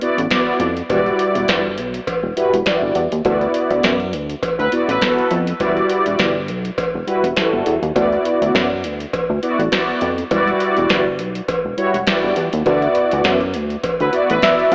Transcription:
0.01 analog polysynth B3 E4 F#4 D5, closed hi-hat
0.18 analog synth bass A1, closed hi-hat
0.31 analog polysynth B3 E4 F#4 D5, kick, snare, closed hi-hat, cowbell
0.60 analog synth bass F2, closed hi-hat
0.77 closed hi-hat
0.89 analog synth bass E1, analog polysynth G3 E4 F#4 D5, kick, closed hi-hat, cowbell
1.06 closed hi-hat
1.19 closed hi-hat
1.35 analog synth bass E1, closed hi-hat
1.48 analog synth bass G1, kick, snare, closed hi-hat, cowbell
1.78 analog synth bass B1, closed hi-hat
1.94 closed hi-hat
2.07 kick, closed hi-hat, cowbell
2.23 analog synth bass E1
2.36 analog polysynth G3 E4 F#4 B4, closed hi-hat
2.53 analog synth bass E1, closed hi-hat
2.66 analog polysynth G3 E4 F#4 D5, kick, snare, closed hi-hat, cowbell
2.82 analog synth bass G1
2.95 analog synth bass E2, closed hi-hat
3.12 analog synth bass D#2, closed hi-hat
3.24 analog synth bass D2, analog polysynth B3 E4 F#4 D5, kick, closed hi-hat, cowbell
3.41 closed hi-hat
3.54 closed hi-hat
3.70 analog synth bass D2, closed hi-hat
3.83 analog synth bass F#2, kick, snare, closed hi-hat, cowbell
4.00 closed hi-hat
4.13 analog synth bass D2, closed hi-hat
4.30 closed hi-hat
4.43 kick, closed hi-hat, cowbell
4.58 analog synth bass D2, horn section F#3 E4 B4, closed hi-hat
4.72 analog polysynth B3 E4 F#4 D5, closed hi-hat
4.88 analog synth bass A1, horn section F#3 E4 B4, closed hi-hat
5.01 analog polysynth B3 E4 F#4 A4, kick, snare, closed hi-hat, cowbell
5.18 closed hi-hat
5.31 analog synth bass F2, closed hi-hat
5.47 closed hi-hat
5.60 analog synth bass E1, analog polysynth G3 E4 F#4 D5, kick, closed hi-hat, cowbell
5.77 closed hi-hat
5.90 closed hi-hat
6.06 analog synth bass E1, closed hi-hat
6.19 analog synth bass G1, kick, snare, closed hi-hat, cowbell
6.48 analog synth bass B1, closed hi-hat
6.65 closed hi-hat
6.78 kick, closed hi-hat, cowbell
6.94 analog synth bass E1
7.07 analog polysynth G3 E4 F#4 B4, closed hi-hat
7.24 analog synth bass E1, closed hi-hat
7.37 analog polysynth G3 E4 F#4 A4, kick, snare, closed hi-hat, cowbell
7.53 analog synth bass G1
7.66 analog synth bass E2, closed hi-hat
7.83 analog synth bass D#2, closed hi-hat
7.95 analog synth bass D2, analog polysynth B3 E4 F#4 D5, kick, closed hi-hat, cowbell
8.12 closed hi-hat
8.25 closed hi-hat
8.41 analog synth bass D2, closed hi-hat
8.55 analog synth bass F#2, kick, snare, closed hi-hat, cowbell
8.84 analog synth bass D2, closed hi-hat
9.00 closed hi-hat
9.13 kick, closed hi-hat, cowbell
9.30 analog synth bass D2
9.42 analog polysynth B3 E4 F#4 D5, closed hi-hat
9.59 analog synth bass A1, closed hi-hat
9.72 analog polysynth B3 E4 F#4 D5, kick, snare, closed hi-hat, cowbell
10.01 analog synth bass F2, closed hi-hat
10.18 closed hi-hat
10.31 analog synth bass E1, analog polysynth G3 E4 F#4 D5, kick, closed hi-hat, cowbell
10.47 closed hi-hat
10.60 closed hi-hat
10.77 analog synth bass E1, closed hi-hat
10.89 analog synth bass G1, kick, snare, closed hi-hat, cowbell
11.19 analog synth bass B1, closed hi-hat
11.35 closed hi-hat
11.48 kick, closed hi-hat, cowbell
11.65 analog synth bass E1
11.77 analog polysynth G3 E4 F#4 C#5, closed hi-hat
11.94 analog synth bass E1, closed hi-hat
12.07 analog polysynth G3 E4 F#4 D5, kick, snare, closed hi-hat, cowbell
12.24 analog synth bass G1
12.36 analog synth bass E2, closed hi-hat
12.53 analog synth bass D#2, closed hi-hat
12.65 analog synth bass D2, analog polysynth B3 E4 F#4 D5, kick, closed hi-hat, cowbell
12.82 closed hi-hat
12.95 closed hi-hat
13.11 analog synth bass D2, closed hi-hat
13.24 analog synth bass F#2, kick, snare, closed hi-hat, cowbell
13.41 closed hi-hat
13.54 analog synth bass D2, closed hi-hat
13.70 closed hi-hat
13.83 kick, closed hi-hat, cowbell
13.99 analog synth bass D2, horn section F#3 E4 B4, closed hi-hat
14.12 analog polysynth B3 E4 F#4 D5, closed hi-hat
14.29 analog synth bass A1, horn section F#3 E4 B4, closed hi-hat
14.42 analog polysynth B3 E4 F#4 D5, analog synth lead E5, kick, snare, closed hi-hat, cowbell
14.59 closed hi-hat

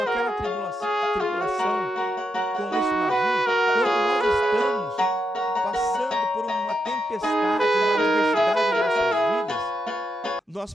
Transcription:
0.06 cavaquinho F#4 G#4 C5 D#5, trumpet A#4
0.28 trumpet G#4
0.44 cavaquinho F4 G#4 C#5 F5
0.82 cavaquinho F4 G#4 C#5 F5, trumpet G#4
1.03 cavaquinho G#4 C#5 F5
1.20 cavaquinho F4 G#4 C#5 F5, trumpet F4
1.41 trumpet F#4, cavaquinho G#4 C#5 F5
1.58 cavaquinho F#4 A#4 C#5 F#5
1.96 cavaquinho F#4 A#4 C#5 F#5
2.17 cavaquinho A#4 C#5 F#5
2.34 cavaquinho F#4 A#4 C#5 F#5
2.55 cavaquinho A#4 C#5 F#5
2.71 trumpet D#4 F#4, cavaquinho F#4 B4 D#5 F#5
3.08 trumpet F#4 B4, cavaquinho F#4 B4 D#5 F#5
3.45 trumpet F#4 A#4, cavaquinho F#4 B4 D#5 F#5
3.68 cavaquinho B4 D#5 F#5
3.84 trumpet F4 G#4, cavaquinho G#4 B4 C#5 F5
4.21 trumpet G#4 B4, cavaquinho G#4 B4 C#5 F5
4.42 cavaquinho B4 C#5 F5
4.60 cavaquinho G#4 B4 C#5 F5
4.98 cavaquinho A#4 C#5 F#5 A#5
5.35 cavaquinho A#4 C#5 F#5 A#5
5.55 cavaquinho C#5 F#5 A#5
5.73 cavaquinho A#4 C#5 F#5 A#5
5.94 cavaquinho C#5 F#5 A#5
6.11 cavaquinho C#5 D#5 G5 A#5
6.48 cavaquinho C#5 D#5 G5 A#5
6.69 cavaquinho D#5 G5 A#5
6.85 cavaquinho C#5 D#5 G5 A#5
7.23 trumpet D#4 G#4, cavaquinho G#4 B4 D#5 G#5
7.60 trumpet G#4 B4, cavaquinho G#4 B4 D#5 G#5
7.81 cavaquinho B4 D#5 G#5
7.96 trumpet D#4 A#4, cavaquinho G#4 B4 D#5 G#5
8.18 cavaquinho B4 D#5 G#5
8.34 trumpet E4 G#4, cavaquinho G#4 B4 E5 G#5
8.54 trumpet G#4 B4
8.72 trumpet E4 A#4, cavaquinho G#4 B4 E5
8.76 cavaquinho G#5
8.81 trumpet G#4 B4
8.86 trumpet F#4 A#4
8.95 cavaquinho B4 E5 G#5
9.11 trumpet E4 G#4, cavaquinho G#4 B4 E5 G#5
9.48 cavaquinho F4 B4 C#5 G#5
9.87 cavaquinho F4 B4 C#5 G#5
10.24 cavaquinho F4 B4 C#5 G#5

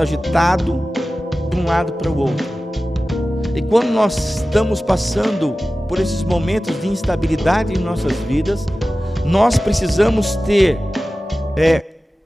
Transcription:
Already playing: fingered electric bass C#2, tonewheel organ G3 D4 F#4, tine electric piano G3 D4 F#4 C#5 D5 E5
0.24 fingered electric bass D2, tonewheel organ F3 C4 E4, tine electric piano F3 C4 E4 C5, closed hi-hat
0.58 kick, closed hi-hat
0.95 tine electric piano B4, finger snap, snare, closed hi-hat
1.18 muted fingered electric bass stroke
1.32 fingered electric bass D2, kick, closed hi-hat
1.52 kick, snare
1.66 tine electric piano A4, closed hi-hat
2.03 fingered electric bass D2, tine electric piano F3 C4 E4, kick, closed hi-hat
2.25 fingered electric bass D3, snare
2.38 finger snap, snare, closed hi-hat
2.73 fingered electric bass B1, closed hi-hat
2.96 kick
3.09 fingered electric bass C2, tonewheel organ C3 A#3 D#4, tine electric piano A#3 C4 D#4 A#4, kick, closed hi-hat
3.44 kick, closed hi-hat
3.80 tine electric piano D#5, finger snap, snare, closed hi-hat
4.17 fingered electric bass D2, kick, closed hi-hat
4.37 kick, snare
4.52 tine electric piano C5, closed hi-hat
4.89 fingered electric bass A#1, kick, closed hi-hat
5.11 snare
5.23 tine electric piano D5, finger snap, snare, closed hi-hat
5.59 fingered electric bass D#1, closed hi-hat
5.95 fingered electric bass F#1, tonewheel organ A2 F#3 E4, tine electric piano G#3 A3 E4 C#5, closed hi-hat
6.30 kick, closed hi-hat
6.67 tine electric piano B4, finger snap, snare, closed hi-hat
6.89 muted fingered electric bass stroke
7.04 fingered electric bass F#1, kick, closed hi-hat
7.24 kick, snare
7.38 fingered electric bass F#1, tine electric piano A3 E4 G#4 A4, closed hi-hat
7.75 muted fingered electric bass stroke, kick, closed hi-hat
7.96 fingered electric bass A1, snare
8.09 finger snap, snare, closed hi-hat
8.32 fingered electric bass G#1
8.45 fingered electric bass F#1, closed hi-hat
8.68 kick
8.81 fingered electric bass E1, tonewheel organ G3 D4 F#4, tine electric piano B4, kick, closed hi-hat
9.15 kick, closed hi-hat
9.47 tine electric piano D#5
9.52 tine electric piano E5, finger snap, snare, closed hi-hat
9.89 fingered electric bass B1, tine electric piano G3 D4 F#4, kick, open hi-hat
10.09 kick, snare
10.23 tine electric piano C#5, closed hi-hat
10.59 fingered electric bass G1, kick, closed hi-hat
10.94 tine electric piano D5, finger snap, snare, closed hi-hat
11.30 fingered electric bass C#2, closed hi-hat
11.60 tine electric piano B4
11.66 fingered electric bass D2, tonewheel organ F3 C4 E4, tine electric piano F3 C4 E4 C5, closed hi-hat

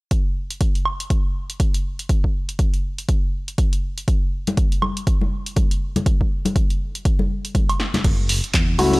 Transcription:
0.11 kick, closed hi-hat
0.51 closed hi-hat
0.61 kick, closed hi-hat
0.75 closed hi-hat
0.85 high woodblock
1.00 closed hi-hat
1.10 kick, closed hi-hat
1.50 closed hi-hat
1.60 kick, closed hi-hat
1.74 closed hi-hat
1.99 closed hi-hat
2.09 kick, closed hi-hat
2.24 kick
2.49 closed hi-hat
2.59 kick, closed hi-hat
2.74 closed hi-hat
2.98 closed hi-hat
3.09 kick, closed hi-hat
3.48 closed hi-hat
3.58 kick, closed hi-hat
3.73 closed hi-hat
3.98 closed hi-hat
4.08 kick, closed hi-hat
4.47 closed hi-hat, high conga
4.57 kick, closed hi-hat
4.72 closed hi-hat
4.82 high conga, high woodblock
4.97 closed hi-hat
5.07 kick, closed hi-hat
5.21 high conga
5.46 closed hi-hat
5.56 kick, closed hi-hat, high conga
5.71 closed hi-hat
5.96 closed hi-hat, high conga, low conga
6.06 kick, closed hi-hat
6.21 kick
6.45 closed hi-hat, high conga
6.56 kick, closed hi-hat
6.70 closed hi-hat
6.95 closed hi-hat
7.05 kick, closed hi-hat
7.19 high conga
7.45 closed hi-hat
7.55 kick, closed hi-hat, high conga
7.69 closed hi-hat, high woodblock
7.80 snare
7.94 snare, closed hi-hat, high conga, low conga
8.04 fingered electric bass F#1, kick, closed hi-hat, crash
8.29 open hi-hat
8.44 closed hi-hat
8.54 fingered electric bass E2, kick, clap, closed hi-hat
8.78 fingered electric bass C#2, felt piano F#3 A3 C#4 E4 F#4, open hi-hat, high conga, high woodblock
8.93 open hi-hat, muted conga

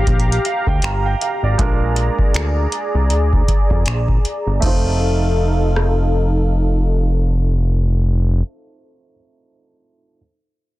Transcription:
Already playing: grand piano G3 A#3 D4 F4 A#4, analog synth pad G4 F5 A#5
0.07 analog synth bass A#1, kick, closed hi-hat
0.20 closed hi-hat
0.32 closed hi-hat
0.45 grand piano F5, closed hi-hat
0.67 analog synth bass D2, grand piano G5, kick
0.82 analog synth bass G1, grand piano A#5, finger snap, closed hi-hat
1.06 grand piano G5
1.21 grand piano F5, closed hi-hat
1.43 analog synth bass G#1, grand piano D5
1.58 analog synth bass A#1, grand piano G#3 A#3 D4 F4 A#4, analog synth pad G#4 D5, kick, closed hi-hat
1.96 closed hi-hat
2.19 kick
2.34 analog synth bass D2, finger snap, closed hi-hat
2.72 closed hi-hat
2.95 analog synth bass C2
3.10 analog synth bass D2, closed hi-hat
3.33 kick
3.48 kick, closed hi-hat
3.70 analog synth bass F2, kick
3.86 analog synth bass A#1, finger snap, closed hi-hat
4.08 kick
4.25 closed hi-hat
4.47 analog synth bass G1
4.60 analog synth bass F1, grand piano A3 C4 D#4, analog synth pad D#4 A4 F5, kick, crash
4.66 grand piano F4 C5
5.76 cross-stick

